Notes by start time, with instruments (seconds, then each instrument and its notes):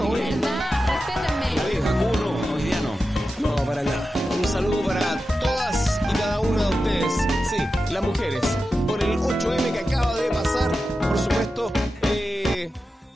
Already playing: upright bass C#2, tine electric piano F#3 B3 D#4 E4 G#4
0.02 closed hi-hat
0.14 clean electric guitar D#4 F#4 B4 E5, closed hi-hat
0.30 upright bass E2, muted clean electric guitar stroke, snare, closed hi-hat
0.43 tine electric piano E5, snare, closed hi-hat
0.59 tine electric piano F#5, muted clean electric guitar stroke, muted upright bass stroke
0.72 upright bass B1, tine electric piano G#5, muted clean electric guitar stroke, closed hi-hat
0.87 upright bass C#3, clean electric guitar F#4 B4 E5, tine electric piano B5, kick, closed hi-hat
1.00 tine electric piano A#5, muted clean electric guitar stroke, closed hi-hat
1.16 upright bass E2, clean electric guitar D#4 F#4 B4 E5, tine electric piano F#5, closed hi-hat
1.28 tine electric piano D#5, kick, closed hi-hat
1.44 upright bass E2, tine electric piano B4, closed hi-hat
1.57 upright bass C#3, clean electric guitar D#4 F#4 B4 E5, tine electric piano A#4, snare, closed hi-hat
1.72 upright bass C#2, tine electric piano C#5, muted clean electric guitar stroke, closed hi-hat
1.84 upright bass B1, tine electric piano F#3 B3 D#4 E4 F#4 D#5, muted clean electric guitar stroke, closed hi-hat
2.01 clean electric guitar F#4 B4 E5, tine electric piano C5, closed hi-hat
2.13 upright bass A#1, tine electric piano F3 A#3 C#4 D#4 G#4 C#5, clean electric guitar C#4 D#4 G#4 C5, kick, closed hi-hat
2.30 muted clean electric guitar stroke
2.42 clean electric guitar C#4 D#4 G#4 C5, muted upright bass stroke, closed hi-hat
2.59 upright bass G#1, muted clean electric guitar stroke, closed hi-hat
2.72 snare, closed hi-hat
2.88 muted clean electric guitar stroke
3.00 upright bass G#1, muted clean electric guitar stroke, closed hi-hat
3.16 upright bass A#1, clean electric guitar D#4 G#4 C5, kick, snare, closed hi-hat
3.29 muted clean electric guitar stroke, closed hi-hat
3.44 upright bass A#2, clean electric guitar C#4 D#4 G#4 C5, closed hi-hat
3.57 tine electric piano F5, muted clean electric guitar stroke, kick, closed hi-hat
3.73 closed hi-hat
3.86 upright bass A#1, clean electric guitar C#4 D#4 G#4 C5, tine electric piano D#5, snare
4.02 muted clean electric guitar stroke
4.15 upright bass G#1, tine electric piano F3 C4 C#4 D#4 F4 C#5, muted clean electric guitar stroke, snare
4.31 clean electric guitar D#4 G#4 C5, muted upright bass stroke, snare
4.43 upright bass F1, clean electric guitar G#3 D#4 G4 A#4, tine electric piano G#3 A#3 C4 D#4 G4, kick, closed hi-hat
4.59 muted clean electric guitar stroke, closed hi-hat
4.71 clean electric guitar G#3 D#4 G4 A#4, closed hi-hat
4.87 upright bass G#1, tine electric piano F#5, muted clean electric guitar stroke, snare, closed hi-hat
5.01 tine electric piano G5, snare, closed hi-hat
5.16 tine electric piano C5, muted clean electric guitar stroke, muted upright bass stroke, snare
5.29 upright bass D#2, tine electric piano D#5, muted clean electric guitar stroke, closed hi-hat
5.44 upright bass F2, clean electric guitar D#4 G4 A#4, tine electric piano G5, kick, closed hi-hat
5.57 tine electric piano G#5, muted clean electric guitar stroke, closed hi-hat
5.73 upright bass G#1, clean electric guitar G#3 D#4 G4 A#4, tine electric piano F5, closed hi-hat
5.86 tine electric piano D#5, kick, closed hi-hat
6.02 upright bass G#1, tine electric piano G5, closed hi-hat
6.14 upright bass F2, clean electric guitar G#3 D#4 G4 A#4, tine electric piano G#5, snare, closed hi-hat
6.31 upright bass F1, muted clean electric guitar stroke, closed hi-hat
6.43 upright bass F#1, tine electric piano G#3 A#3 C4 D#4 G#4, muted clean electric guitar stroke, closed hi-hat
6.59 clean electric guitar D#4 G4 A#4, snare, closed hi-hat
6.72 upright bass G1, tine electric piano F3 A#3 C4 D4 A4, clean electric guitar A#3 F4 A4 C5, kick, closed hi-hat
6.89 muted clean electric guitar stroke
7.00 clean electric guitar A#3 F4 A4 C5, tine electric piano C6, muted upright bass stroke, closed hi-hat
7.17 upright bass F1, tine electric piano A5, muted clean electric guitar stroke, closed hi-hat
7.29 tine electric piano A#5, snare, closed hi-hat
7.46 tine electric piano A5, muted clean electric guitar stroke
7.58 upright bass F1, tine electric piano G5, muted clean electric guitar stroke, closed hi-hat
7.73 upright bass G1, clean electric guitar F4 A4 C5, kick, closed hi-hat
7.77 tine electric piano F5
7.86 muted clean electric guitar stroke, closed hi-hat
7.91 tine electric piano E5
8.02 upright bass G2, clean electric guitar A#3 F4 A4 C5, closed hi-hat
8.07 tine electric piano G4
8.15 muted clean electric guitar stroke, kick, closed hi-hat
8.19 tine electric piano A#4
8.31 closed hi-hat
8.35 tine electric piano D5
8.43 upright bass G1, clean electric guitar A#3 F4 A4 C5, tine electric piano E5, snare, closed hi-hat
8.59 tine electric piano A4, muted clean electric guitar stroke, closed hi-hat
8.71 upright bass F1, tine electric piano F3 A#3 C4 D4 F4, muted clean electric guitar stroke, closed hi-hat
8.88 clean electric guitar F4 A4 C5, closed hi-hat
9.01 upright bass C#2, tine electric piano E3 G#3 B3 E4 F#4, clean electric guitar D#4 F#4 B4 E5, kick, closed hi-hat
9.17 closed hi-hat
9.29 clean electric guitar D#4 F#4 B4 E5, tine electric piano E4 B4 C#5 E5, closed hi-hat
9.46 upright bass E2, closed hi-hat
9.58 snare, closed hi-hat
9.73 muted clean electric guitar stroke, muted upright bass stroke, snare
9.86 upright bass B1, muted clean electric guitar stroke, closed hi-hat
10.02 upright bass C#3, clean electric guitar F#4 B4 E5, kick, closed hi-hat
10.15 tine electric piano D#4 B4 D#5, muted clean electric guitar stroke, closed hi-hat
10.19 tine electric piano G#4
10.30 upright bass E2, clean electric guitar D#4 F#4 B4 E5, snare, closed hi-hat
10.43 tine electric piano D#4 G#4 B4 D#5, muted clean electric guitar stroke, kick, closed hi-hat
10.60 upright bass E2, closed hi-hat
10.72 clean electric guitar D#4 F#4 B4 E5, snare, closed hi-hat
10.88 upright bass C#2, muted clean electric guitar stroke, closed hi-hat
11.00 upright bass B1, tine electric piano E3 G#3 B3 D#4 F4 G#4 C5 C#5 F5, muted clean electric guitar stroke, closed hi-hat
11.17 clean electric guitar F#4 B4 E5, closed hi-hat
11.30 upright bass A#1, tine electric piano G#3 A#3 C#4, clean electric guitar G#4 A#4 C#5, kick, snare
11.75 upright bass A#1, tine electric piano G#3 A#3 C#4, clean electric guitar G#4 A#4 C#5, kick, snare
12.03 upright bass A#1, tine electric piano G#3 A#3 C#4, clean electric guitar G#4 A#4 C#5, kick, snare
12.45 upright bass A#1, tine electric piano G#3 A#3 C#4 G5, clean electric guitar G#4 A#4 C#5, kick, snare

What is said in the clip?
Oye, ¿Verdad? Respétenme. La vieja Cuno, hoy día no. No, para nada. Un saludo para todas y cada una de ustedes. Sí, las mujeres. Por el 8M que acaba de pasar, por supuesto, eh,